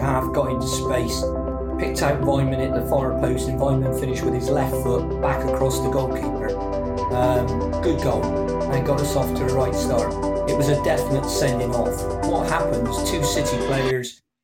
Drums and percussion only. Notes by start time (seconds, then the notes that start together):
0.10 shaker
0.22 shaker
0.35 shaker
0.47 shaker
0.60 shaker
0.72 shaker
0.86 shaker
0.97 shaker
1.10 shaker
1.23 shaker
1.35 shaker
1.47 shaker
1.60 shaker
1.73 shaker
1.86 shaker
1.98 shaker
2.10 shaker
2.22 shaker
2.35 shaker
2.48 shaker
2.60 shaker
2.73 shaker
2.85 shaker
2.98 shaker
3.10 shaker
3.23 shaker
3.36 shaker
3.47 shaker
3.60 shaker
3.73 shaker
3.85 shaker
3.98 shaker
4.10 shaker
4.23 shaker
4.35 shaker
4.48 shaker
4.60 shaker
4.73 shaker
4.86 shaker
4.98 shaker
5.11 shaker
5.23 shaker
5.35 shaker
5.48 shaker
5.60 shaker
5.73 shaker
5.85 shaker
5.98 shaker
6.11 shaker
6.23 shaker
6.35 shaker
6.49 shaker
6.60 shaker
6.72 shaker
6.85 shaker
6.97 shaker
7.11 shaker
7.23 shaker
7.35 shaker
7.48 shaker
7.61 shaker
7.73 shaker
7.86 shaker
7.98 shaker
8.11 shaker
8.23 shaker
8.36 shaker
8.48 shaker
8.61 shaker
8.73 shaker
8.86 shaker
8.98 shaker
9.11 shaker
9.22 shaker
9.36 shaker
9.48 shaker
9.60 shaker
9.72 shaker
9.86 shaker
9.98 shaker
10.11 shaker
10.23 shaker
10.36 shaker
10.48 shaker
10.60 shaker
10.73 shaker
10.86 shaker
10.97 shaker
11.10 shaker
11.23 shaker
11.35 shaker
11.47 shaker
11.61 shaker
11.72 shaker
11.85 shaker
11.98 shaker
12.10 shaker
12.23 shaker
12.35 shaker
12.48 shaker
12.59 shaker
12.73 shaker
12.85 shaker
12.98 shaker
13.11 shaker
13.23 shaker
13.36 shaker
13.47 shaker
13.61 shaker
13.73 shaker
13.85 shaker